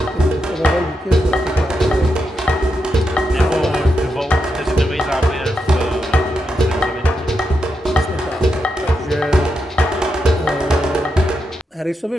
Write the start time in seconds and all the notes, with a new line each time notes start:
0.07 bombo rim
0.19 bombo rim, bombo low, djembe tone, djembe bass
0.31 cowbell, shekere
0.42 bombo rim, djembe slap
0.53 bombo rim, shekere
0.65 bombo rim, bombo low, cowbell, djembe slap
0.77 bombo rim, djembe slap, djembe tone
0.88 bombo rim
1.01 djembe slap
1.11 bombo low, cowbell, djembe tone, djembe bass, shekere
1.23 djembe slap, djembe bass
1.33 bombo rim, djembe tone
1.47 djembe slap
1.56 bombo rim, bombo low, cowbell, djembe slap, shekere
1.69 djembe slap, djembe tone
1.80 cowbell, djembe tone, shekere
1.91 bombo rim, djembe bass
2.02 bombo low, djembe tone, djembe bass, shekere
2.14 bombo rim, cowbell, djembe slap
2.26 shekere
2.37 bombo rim, djembe slap, shekere
2.48 bombo rim, bombo low, cowbell, djembe slap, djembe tone
2.61 djembe slap, djembe tone, djembe bass
2.73 djembe tone
2.83 bombo rim, djembe slap
2.94 bombo low, cowbell, djembe bass, shekere
3.07 djembe slap
3.17 bombo rim, djembe tone
3.30 djembe bass
3.39 bombo rim, bombo low, cowbell, djembe slap, djembe tone, shekere
3.52 djembe slap, djembe tone
3.63 cowbell, shekere
3.74 bombo rim, djembe slap
3.85 bombo low, djembe bass, shekere
3.97 bombo rim, cowbell, djembe tone
4.10 shekere
4.20 bombo rim, shekere
4.31 bombo rim, bombo low, cowbell, djembe slap
4.42 djembe slap, djembe tone
4.44 djembe slap
4.55 djembe slap
4.67 djembe tone
4.76 bombo low, cowbell, djembe bass, shekere
4.90 djembe slap
5.00 bombo rim, djembe slap
5.12 djembe slap
5.22 bombo rim, bombo low, cowbell, djembe slap, shekere
5.35 djembe slap, djembe tone
5.46 cowbell, shekere
5.57 bombo rim
5.68 bombo low, djembe slap, djembe bass, shekere
5.80 bombo rim, cowbell, djembe slap
5.91 djembe tone, shekere
6.03 bombo rim, djembe slap, shekere
6.14 bombo rim, bombo low, cowbell, djembe slap, djembe tone
6.26 djembe slap, djembe tone
6.36 djembe slap
6.48 bombo rim, djembe slap
6.58 bombo rim, bombo low, cowbell, djembe tone, djembe bass, shekere
6.71 djembe slap
6.81 bombo rim, djembe slap, djembe tone
7.04 bombo rim, bombo low, cowbell, djembe slap
7.16 djembe slap, djembe tone, shekere
7.28 cowbell, djembe tone, shekere
7.39 bombo rim, djembe slap
7.50 bombo rim, bombo low, djembe slap, djembe bass
7.63 cowbell, djembe slap, shekere
7.74 bombo rim, shekere
7.85 djembe tone, djembe bass, shekere
7.96 bombo rim, bombo low, cowbell, djembe slap, djembe bass, shekere
8.08 djembe bass
8.19 bombo rim, djembe slap, shekere
8.32 djembe slap, shekere
8.41 bombo low, cowbell, djembe tone, djembe bass, shekere
8.53 djembe slap
8.65 bombo rim
8.77 djembe slap
8.87 bombo rim, bombo low, cowbell, djembe slap, shekere
8.99 djembe slap, djembe tone
9.11 cowbell, shekere
9.22 bombo rim
9.33 bombo low, djembe slap, djembe bass, shekere
9.45 bombo rim, cowbell, djembe slap
9.56 djembe slap, shekere
9.68 bombo rim, shekere
9.78 bombo rim, bombo low, cowbell, djembe slap
9.92 djembe slap, djembe tone
10.02 djembe slap
10.14 djembe slap
10.25 bombo low, cowbell, djembe slap, djembe bass, shekere
10.38 djembe slap
10.47 bombo rim, djembe slap
10.60 djembe slap
10.70 bombo rim, bombo low, cowbell, djembe slap, shekere
10.83 djembe slap, djembe tone
10.95 cowbell, djembe slap
11.05 bombo rim
11.16 bombo low, djembe slap, djembe bass, shekere
11.28 bombo rim, cowbell, djembe slap
11.40 shekere
11.51 bombo rim, shekere